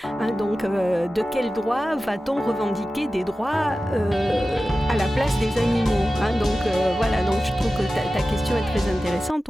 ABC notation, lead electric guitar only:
X:1
M:4/4
L:1/16
Q:"Swing 16ths" 1/4=103
K:Dphr
V:1 name="Lead electric guitar"
z16 | z12 ^F3 A- | A3 B A3 G ^F8 | ^F8 A4 z4 |]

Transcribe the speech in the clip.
Hein, donc, de quel droit va-t-on revendiquer des droits à la place des animaux hein? Donc, voilà, donc je trouve que ta, ta, question est très intéressante.